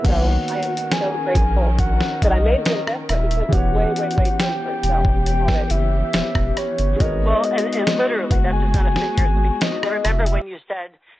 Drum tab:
CC |x-----------------------------------------------|------------------------------------------------|------------------------------------------------|
HH |x-----x-x-x-x-----x-----x-----x-----x-----x--x--|x-----x-x-x-x-----x-----x-----x-----x-----x--x--|x-----x-x-x-x-----x-----x-----x-----x-----x--x--|
SD |------------o--------------o--------o--r--r-----|------------o--------------o--------o--r--r-----|------------o--------------o--------o--r--r-----|
BD |o-----------------o-----o-----o-----------------|o--------o-----------o-----o-----------o--------|o-----------------o-----o-----o-----------------|